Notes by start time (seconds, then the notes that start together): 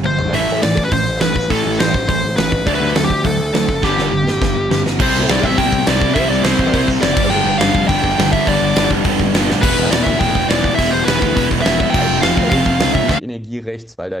0.04 G1 G2 D3 C5, mid tom
0.19 A1, floor tom
0.33 A1 A2 E3 A3 E5, open hi-hat
0.49 A1
0.62 A1 A2 E3 D5, snare, open hi-hat
0.77 A1, kick
0.83 B4
0.91 A1 A2 E3 C5, kick, open hi-hat
1.08 A1
1.20 A1 A2 E3 B4, snare, open hi-hat
1.36 A1, kick
1.50 A1 A2 E3 A3 A4, kick, open hi-hat
1.66 A1
1.80 A1 A2 E3 C5, snare, open hi-hat
1.94 A1, kick
2.09 A1 A2 E3 C5, kick, open hi-hat
2.24 A1
2.37 A1 A2 E3 B4, snare, open hi-hat
2.52 A1, kick
2.66 D2 D3 F#3 A3 D4 D5, kick, open hi-hat
2.75 B4
2.80 D2
2.95 D2 D3 F#3 A3 A4, snare, open hi-hat
3.04 G4
3.10 D2, kick
3.25 D2 D3 F#3 A3 A4, kick, open hi-hat
3.39 D2
3.53 D2 D3 F#3 A3, snare, open hi-hat
3.69 F#1, kick
3.83 G1 G2 D3 F3 G3 G4, kick, snare
3.97 G1, snare
4.12 G1 G2 D3
4.27 G1, snare
4.42 G1 G2 D3, kick, snare
4.56 G1
4.71 G1 G2 D3, snare
4.86 G1, snare
4.99 C2 C3 G3 C4 E4 C5, kick, crash
5.15 C2
5.28 C2 C3 G3 C4 E4 D5, snare, open hi-hat
5.43 A1 E5, kick
5.57 C2 C3 G3 C4 E4 G5, kick, open hi-hat
5.72 C2, kick
5.87 C2 C3 G3 C4 E4 D5, snare, open hi-hat
6.01 kick
6.14 C2 C3 G3 C4 E4 E5, kick, open hi-hat
6.18 C4
6.30 C2 D5
6.44 C2 C3 G3 C4 E4 C5, snare, open hi-hat
6.59 A1, kick
6.73 C2 C3 G3 C4 E4, kick, open hi-hat
6.88 C2, kick
7.02 F#1 C3 G3 C4 E4 D5, snare, open hi-hat
7.17 G1 G2 D3 G3, kick, crash
7.30 G1 G2 D3 G3 B3 D4 G5
7.46 G1
7.59 G1 D3 G3 B3 D4 F5, snare, open hi-hat
7.63 G2
7.75 F1, kick
7.88 G1 G2 D3 G3 B3 D4 G5, kick, open hi-hat
8.04 G1, kick
8.18 G1 G2 D3 G3 B3 D4, snare, open hi-hat
8.31 G2 D3 G3 E5, kick
8.47 G1 G2 D3 G3 B3 D4 D5, kick, open hi-hat
8.62 G1
8.76 G1 G2 D3 G3 B3 D4, snare, open hi-hat
8.91 F1, kick
9.05 G1 G2 D3 G3 B3 D4, kick, open hi-hat
9.19 G1, kick
9.34 G1 G2 D3 G3 B3 D4, snare, open hi-hat
9.50 snare
9.61 E1 E2 B2 E3 G3 B3 E4 B4, kick, open hi-hat, crash
9.77 E1
9.90 E1 E2 B2 E3 G3 B3 E4 D5, snare, open hi-hat
10.04 D2 E5, kick
10.19 E1 E2 B2 E3 G3 B3 E4 G5, kick, open hi-hat
10.35 E1, kick
10.49 E1 E2 B2 E3 G3 B3 E4 D5, snare, open hi-hat
10.64 kick
10.75 E1 E2 B2 E3 G3 B3 E4 E5, kick, open hi-hat
10.81 E3
10.91 E1 C5
11.05 E1 E2 B2 B3 E4 B4, snare, open hi-hat
11.09 E3 G3
11.22 D2, kick
11.36 E1 E2 B2 E3 G3 B3 E4, kick, open hi-hat
11.51 E1, kick
11.62 E1 E2 B2 E4 E5, open hi-hat
11.66 E3 G3 B3, snare
11.80 kick
11.90 F2 G5
11.94 F1 F2 C3 F3 A3 C4 F4, kick, crash
12.09 F1
12.21 F1 F2 C3 F3 A3 C4 F4 F5, snare, open hi-hat
12.37 D2, kick
12.50 F1 F2 C3 F3 A3 C4 F5, kick, open hi-hat
12.54 F4
12.66 F1, kick
12.80 C#2 F2 C3 F3 A3 C4 F4, snare, open hi-hat
12.94 E5, kick
13.08 D2 D3 A3 C4 D4 F#4 F#5, kick, snare